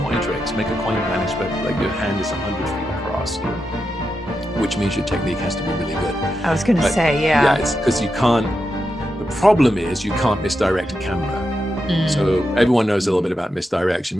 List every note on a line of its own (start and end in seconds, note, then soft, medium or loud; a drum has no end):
0.00 0.13 G1 medium
0.00 0.11 G3 medium
0.00 0.11 G4 medium
0.00 0.12 C5 loud
0.00 1.74 D5 medium
0.11 1.80 D1 medium
0.11 0.20 D2 medium
0.11 1.74 A2 medium
0.11 0.20 D3 medium
0.11 1.78 F3 medium
0.11 0.37 F3 medium
0.11 1.78 A3 medium
0.11 1.74 A3 medium
0.11 1.75 A3 medium
0.11 1.75 D4 medium
0.11 1.74 D4 medium
0.11 1.78 F4 medium
0.11 1.74 F4 medium
0.11 0.95 D5 medium
0.11 taiko loud
0.39 0.48 D2 medium
0.39 0.47 D3 medium
0.39 0.48 D3 medium
0.67 0.76 D2 medium
0.67 0.75 D3 medium
0.67 0.76 D3 medium
0.67 taiko low-mid medium
0.94 1.04 D2 loud
0.94 1.03 D3 medium
0.94 1.20 F3 loud
0.94 1.50 F5 loud
0.94 taiko medium
1.22 1.32 D2 medium
1.22 1.31 D3 medium
1.22 taiko low-mid medium
1.50 1.60 D2 medium
1.50 1.58 D3 medium
1.50 1.59 D3 medium
1.50 1.76 D#5 medium
1.77 3.46 C2 medium
1.77 1.87 C2 medium
1.77 3.13 C3 medium
1.77 1.86 C3 medium
1.77 2.04 D#3 medium
1.77 3.13 G3 medium
1.77 3.45 G3 medium
1.77 3.22 C4 medium
1.77 3.45 C4 medium
1.77 3.13 C4 medium
1.77 3.22 D#4 medium
1.77 3.45 D#4 medium
1.77 3.13 D#4 medium
1.77 3.22 G4 medium
1.77 3.45 C5 medium
1.77 2.59 D#5 medium
1.77 taiko loud
2.05 2.15 C2 soft
2.05 2.13 C3 medium
2.05 2.14 C3 soft
2.33 2.42 C2 soft
2.33 2.41 C3 soft
2.33 2.42 C3 soft
2.33 taiko low-mid medium
2.61 2.70 C2 medium
2.61 2.70 C3 medium
2.61 2.87 D#3 medium
2.61 3.43 A4 medium
2.61 taiko low-mid medium
2.89 2.97 C2 soft
2.89 2.98 C3 soft
2.89 2.98 C3 medium
2.89 taiko low-mid medium
3.16 3.25 C2 soft
3.16 3.24 C3 soft
3.16 3.25 C3 soft
3.16 taiko low medium
3.44 3.52 A#1 medium
3.44 5.13 A#1 medium
3.44 3.53 A#2 medium
3.44 6.74 D3 medium
3.44 3.53 D3 medium
3.44 5.07 F3 medium
3.44 5.12 F3 medium
3.44 6.74 A#3 medium
3.44 6.78 A#3 medium
3.44 6.74 D4 medium
3.44 3.53 D4 medium
3.44 8.44 D4 medium
3.44 3.53 F4 medium
3.44 4.28 A#4 medium
3.44 3.53 A#4 medium
3.44 8.43 D5 medium
3.44 taiko loud
3.72 3.80 A#1 medium
3.72 3.81 A#2 soft
3.72 3.80 D3 soft
3.72 3.80 D4 medium
3.72 3.81 F4 soft
3.72 3.80 A#4 soft
3.99 4.07 A#1 medium
3.99 4.08 A#2 medium
3.99 4.08 D3 soft
3.99 4.08 D4 soft
3.99 4.08 F4 medium
3.99 4.08 A#4 medium
3.99 taiko low-mid medium
4.27 4.35 A#1 medium
4.27 4.36 A#2 medium
4.27 4.35 D3 medium
4.27 4.35 D4 medium
4.27 4.36 F4 soft
4.27 4.36 A#4 medium
4.27 5.10 D5 medium
4.27 taiko medium
4.55 4.63 A#1 medium
4.55 4.64 A#2 medium
4.55 4.64 D3 medium
4.55 4.64 D4 medium
4.55 4.64 F4 medium
4.55 4.64 A#4 medium
4.55 taiko low-mid medium
4.83 4.91 A#1 medium
4.83 4.91 A#2 medium
4.83 4.92 D3 medium
4.83 4.92 D4 medium
4.83 4.92 F4 medium
4.83 4.91 A#4 medium
5.11 5.19 G1 medium
5.11 6.81 G1 medium
5.11 5.19 G2 medium
5.11 5.19 D3 medium
5.11 10.11 D3 medium
5.11 6.74 G3 medium
5.11 5.19 D4 medium
5.11 5.19 G4 medium
5.11 5.19 A#4 medium
5.11 5.93 D5 medium
5.11 taiko medium
5.38 5.47 G1 medium
5.38 5.47 G2 medium
5.38 5.47 D3 medium
5.38 5.47 D4 medium
5.38 5.46 G4 medium
5.38 5.46 A#4 medium
5.66 5.75 G1 medium
5.66 5.74 G2 medium
5.66 5.75 D3 medium
5.66 5.75 D4 medium
5.66 5.74 G4 medium
5.66 5.75 A#4 medium
5.66 taiko low-mid medium
5.94 6.03 G1 medium
5.94 6.02 G2 medium
5.94 6.03 D3 medium
5.94 6.03 D4 medium
5.94 6.03 G4 medium
5.94 6.03 A#4 medium
5.94 6.22 G5 medium
5.94 taiko medium
6.22 6.30 G1 medium
6.22 6.30 G2 medium
6.22 6.31 D3 medium
6.22 6.31 D4 medium
6.22 6.30 G4 medium
6.22 6.30 A#4 medium
6.22 taiko low-mid medium
6.49 6.58 G1 medium
6.49 6.59 G2 medium
6.49 6.58 D3 medium
6.49 6.58 D4 medium
6.49 6.57 G4 medium
6.49 6.57 A#4 medium
6.77 8.46 D1 medium
6.77 6.86 D2 medium
6.77 9.80 D3 medium
6.77 6.87 D3 medium
6.77 8.41 F3 medium
6.77 8.44 A3 medium
6.77 8.41 A3 medium
6.77 9.79 D4 medium
6.77 6.87 D4 medium
6.77 6.86 F4 medium
6.77 6.86 A4 medium
6.77 7.57 F5 loud
6.77 taiko loud
7.05 7.13 D2 medium
7.05 7.14 D2 medium
7.05 7.14 D3 medium
7.05 7.14 D4 medium
7.05 7.14 F4 medium
7.05 7.14 A4 medium
7.33 7.41 D2 medium
7.33 7.42 D2 medium
7.33 7.42 D3 medium
7.33 7.42 D4 medium
7.33 7.42 F4 medium
7.33 7.42 A4 medium
7.33 taiko low-mid medium
7.61 7.69 D2 medium
7.61 7.69 D3 medium
7.61 7.70 D4 medium
7.61 7.70 F4 medium
7.61 7.70 A4 medium
7.61 8.15 D5 loud
7.61 taiko medium
7.88 7.96 D2 medium
7.88 7.97 D2 medium
7.88 7.98 D3 medium
7.88 7.97 D4 medium
7.88 7.98 F4 medium
7.88 7.97 A4 medium
7.88 taiko low-mid medium
8.16 8.24 D2 medium
8.16 8.25 D2 medium
8.16 8.25 D3 medium
8.16 8.25 D4 medium
8.16 8.25 F4 medium
8.16 8.44 A4 medium
8.16 8.26 A4 soft
8.44 8.52 G1 medium
8.44 10.11 G1 medium
8.44 8.52 G2 medium
8.44 8.53 D3 medium
8.44 9.80 G3 medium
8.44 9.79 A#3 medium
8.44 10.11 A#3 medium
8.44 10.07 D4 medium
8.44 8.53 D4 medium
8.44 8.53 G4 medium
8.44 9.28 A#4 medium
8.44 8.53 A#4 medium
8.44 10.07 D5 medium
8.44 taiko medium
8.72 8.80 G1 medium
8.72 8.80 G2 soft
8.72 8.81 D3 soft
8.72 8.81 D4 soft
8.72 8.80 G4 soft
8.72 8.81 A#4 soft
9.00 9.08 G1 medium
9.00 9.08 G2 medium
9.00 9.08 D3 soft
9.00 9.08 D4 soft
9.00 9.08 G4 medium
9.00 9.08 A#4 soft
9.00 taiko low-mid medium
9.27 9.36 G1 medium
9.27 9.35 G2 medium
9.27 9.36 D3 soft
9.27 9.36 D4 soft
9.27 9.36 G4 soft
9.27 9.36 A#4 soft
9.27 taiko medium
9.55 9.64 G1 soft
9.55 9.64 G2 soft
9.55 9.64 D3 soft
9.55 9.64 D4 soft
9.55 9.64 G4 soft
9.55 9.64 A#4 soft
9.55 taiko low-mid medium
9.83 9.91 G1 medium
9.83 9.92 G2 medium
9.83 9.92 D3 soft
9.83 9.92 D4 medium
9.83 9.92 G4 soft
9.83 9.92 A#4 soft
10.10 10.82 C2 medium
10.10 12.67 C2 medium
10.10 10.83 C3 medium
10.10 12.67 G3 medium
10.10 10.90 C4 medium
10.10 12.67 C4 medium
10.10 12.67 D#4 medium
10.10 10.37 C5 medium
10.10 10.91 C5 medium
10.10 12.67 C5 medium
10.10 10.37 D#5 medium
10.10 taiko medium
10.10 sub drop medium
10.38 10.46 C5 soft
10.38 10.46 D#5 soft
10.38 10.47 D#5 soft
10.67 10.75 C5 soft
10.67 10.75 D#5 soft
10.94 11.68 C2 medium
10.94 11.68 C3 medium
10.94 11.78 G4 medium
10.94 11.02 C5 soft
10.94 11.02 D#5 soft
10.94 11.03 D#5 soft
10.94 11.76 G5 medium
10.94 taiko medium
11.22 11.30 C5 soft
11.22 11.30 D#5 soft
11.22 11.31 D#5 soft
11.50 11.59 C5 soft
11.50 11.58 D#5 soft
11.77 12.51 C2 medium
11.77 12.52 C3 medium
11.77 12.33 D#4 medium
11.77 11.85 C5 soft
11.77 12.33 D#5 medium
11.77 11.85 D#5 soft
11.77 11.86 D#5 medium
11.77 taiko medium
12.05 12.14 C5 soft
12.05 12.13 D#5 soft
12.05 12.14 D#5 soft
12.32 12.61 D4 medium
12.32 12.41 C5 soft
12.32 12.61 D5 medium
12.32 12.41 D#5 soft
12.32 12.42 D#5 soft
12.60 12.67 C2 medium
12.60 12.67 C3 medium
12.60 12.67 D#4 medium
12.60 12.67 C5 soft
12.60 12.67 D#5 medium
12.60 12.67 D#5 soft
12.60 taiko medium